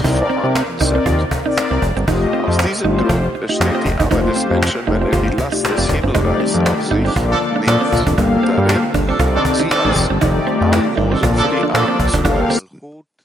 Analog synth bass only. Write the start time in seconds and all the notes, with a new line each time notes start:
0.04 C2
0.44 C3
0.81 C2
1.06 D#2
1.71 C2
1.82 F1
1.97 G1
2.08 F1
2.48 F2
2.84 G1
3.09 F1
3.60 F2
3.86 F1
4.00 G1
4.11 F1
4.51 F2
4.87 F1
5.13 G1
5.78 F1
5.89 F1
6.04 G1
6.15 F1
6.54 F2
6.91 G1
7.16 A#1
7.67 A#2
7.92 A#1
8.07 F1
8.18 G1
8.58 G2
8.94 G1
9.19 C2
9.85 A1
9.96 F1
10.10 G1
10.21 F1
10.61 F2
10.98 G1
11.23 A#1
11.74 A#2
12.00 A#1
12.14 F1
12.25 G1